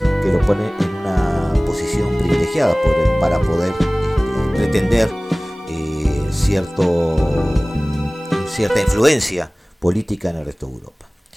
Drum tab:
HH |x-x-x-x-x-xxx-x-|x-x-x-x-x-x-x-x-|x-x-x-x-x-x-x-x-|
SD |----o-------o---|-o--o-------o---|----o-------o---|
BD |o-o---o-o------o|o-o---o---o-----|o-o---o-o------o|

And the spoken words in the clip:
que lo pone en una posición privilegiada para poder este, pretender eh, cierto, cierta influencia política en el resto de Europa.